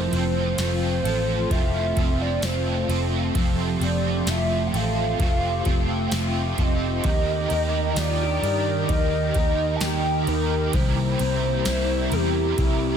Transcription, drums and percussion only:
0.13 ride
0.58 snare, ride, tambourine
1.05 ride
1.51 kick, ride
1.97 kick, ride
2.42 snare, ride, tambourine
2.90 ride
3.35 kick, ride
3.81 ride
4.27 snare, ride, tambourine
4.74 ride
5.20 kick, ride
5.65 kick, ride
6.12 snare, ride, tambourine
6.58 kick, ride
7.04 kick, ride
7.50 ride
7.96 snare, ride, tambourine
8.44 ride
8.89 kick, ride
9.34 kick, ride
9.81 snare, ride, tambourine
10.27 ride
10.73 kick, ride
11.19 ride
11.65 snare, ride, tambourine
12.12 ride
12.58 kick, ride

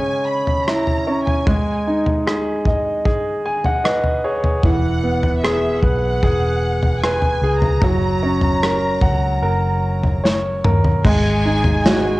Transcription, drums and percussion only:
0.47 floor tom
0.68 cross-stick
0.87 floor tom
1.27 floor tom
1.47 kick, floor tom
2.06 floor tom
2.27 cross-stick
2.65 kick, floor tom
3.05 kick
3.64 floor tom
3.85 cross-stick
4.04 floor tom
4.44 floor tom
4.63 kick, floor tom
5.23 floor tom
5.45 cross-stick
5.83 kick, floor tom
6.23 kick
6.83 floor tom
7.04 cross-stick
7.22 floor tom
7.62 floor tom
7.82 kick, floor tom
8.41 floor tom
8.63 cross-stick
9.01 kick, floor tom
10.03 floor tom
10.25 snare
10.64 mid tom
10.84 floor tom
11.05 kick, floor tom, crash
11.64 floor tom
11.86 snare

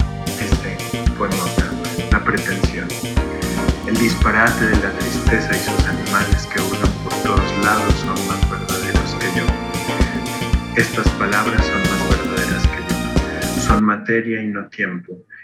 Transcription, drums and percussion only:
0.00 kick
0.26 open hi-hat, high conga, low conga
0.52 kick, snare
0.79 open hi-hat
0.93 high conga
1.06 kick
1.32 open hi-hat, low conga
1.58 kick, snare
1.72 high conga
1.85 open hi-hat
1.98 low conga
2.12 kick
2.37 open hi-hat, high conga, low conga
2.63 kick, snare
2.90 open hi-hat
3.03 high conga
3.17 kick
3.42 open hi-hat, low conga
3.68 kick, snare
3.83 high conga
3.95 open hi-hat
4.10 low conga
4.22 kick
4.47 open hi-hat, high conga, low conga
4.73 kick, snare
5.00 open hi-hat
5.15 high conga
5.27 kick
5.53 open hi-hat, low conga
5.79 kick, snare
5.93 high conga
6.06 open hi-hat
6.21 low conga
6.32 kick
6.58 open hi-hat, high conga, low conga
6.84 kick, snare
7.11 open hi-hat
7.24 high conga
7.37 kick
7.63 cross-stick, open hi-hat, low conga
7.89 kick, snare
8.04 high conga
8.16 open hi-hat
8.31 low conga
8.43 kick
8.69 open hi-hat, high conga, low conga
8.95 kick, snare
9.21 open hi-hat
9.35 high conga
9.48 kick
9.74 cross-stick, open hi-hat, low conga
10.00 kick, snare
10.15 high conga
10.26 open hi-hat
10.41 low conga
10.53 kick
10.79 open hi-hat, high conga, low conga
11.06 kick, snare
11.32 open hi-hat
11.46 high conga
11.58 kick
11.84 cross-stick, open hi-hat, low conga
12.10 kick, snare
12.25 high conga
12.37 open hi-hat
12.51 low conga
12.64 kick
12.89 open hi-hat, high conga, low conga
13.16 kick, snare
13.42 open hi-hat
13.57 high conga
13.70 kick

